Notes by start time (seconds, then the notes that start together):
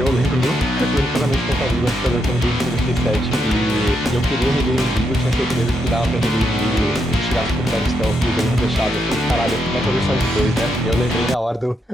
0.06 E1 E2 B2, kick, crash
0.25 E1 E2 B2, kick, crash
0.42 D2 D3 A3 D4, snare, crash
0.61 B1 B2 F#3 B3, kick, crash
0.79 crash
0.97 D2 D3 A3 D4, kick, crash
1.15 E1 E2 B2, snare, crash
1.32 A#1 A#2 F3 A#3, kick, crash
1.50 E1 E2 B2 E3, kick, crash
1.69 E1 E2 B2, kick, crash
1.87 G1 G2 D3 G3, snare, crash
2.05 E1 E2 B2, kick, crash
2.24 E1 E2 B2, kick, crash
2.41 E1 E2 B2 E3, kick, crash
2.60 E1 E2 B2, snare, crash
2.78 E1 E2 B2, kick, crash
2.96 E1 E2 B2, kick, crash
3.13 E1 E2 B2, kick, crash
3.31 D2 D3 A3 D4, snare, crash
3.50 B1 B2 F#3 B3, kick, crash
3.70 crash
3.86 D2 D3 A3 D4, kick, crash
4.04 E1 E2 B2, snare, crash
4.23 A#1 A#2 F3 A#3, kick, crash
4.41 E1 E2 B2 E3, kick, crash
4.59 E1 E2 B2, kick, crash
4.78 G1 G2 D3 G3, snare, crash
4.96 E1 E2 B2, kick, crash
5.15 E1 E2 B2, kick, crash
5.32 E1 E2 B2 E3, kick, crash
5.50 E1 E2 B2, snare, crash
5.68 E1 E2 B2, kick, crash
5.86 E1 E2 B2, kick, crash
6.03 E1 E2 B2, kick, crash
6.22 D2 D3 A3 D4, snare, crash
6.39 B1 B2 F#3 B3, kick, crash
6.59 crash
6.76 D2 D3 A3 D4, kick, crash
6.94 E1 E2 B2, snare, crash
7.13 A#1 A#2 F3 A#3, kick, crash
7.30 E1 E2 B2 E3, kick, crash
7.49 E1 E2 B2, kick, crash
7.66 G1 G2 D3 G3, snare, crash
7.85 E1 E2 B2, kick, crash
8.03 E1 E2 B2, kick, crash
8.21 E1 E2 B2 E3, kick, crash
8.39 E1 E2 B2, snare, crash
8.58 E1 E2 B2, kick, crash
8.76 A1 A2 E3 A3, kick, crash
8.94 crash
9.12 D2 D3 A3 D4, snare, crash
9.30 E1 E2 B2 E3, kick, crash
9.48 snare
9.66 high tom
9.84 G1 G2 D3 G3, mid tom
10.03 floor tom
10.20 E1 E2 B2 E3, kick, crash
10.39 E1 E2 B2, kick, crash
10.56 G1 G2 D3 G3, snare, crash
10.74 E1 E2 B2, crash
10.92 E1 E2 B2, kick, crash
11.10 E1 E2 B2 E3, crash
11.28 E1 E2 B2, snare, crash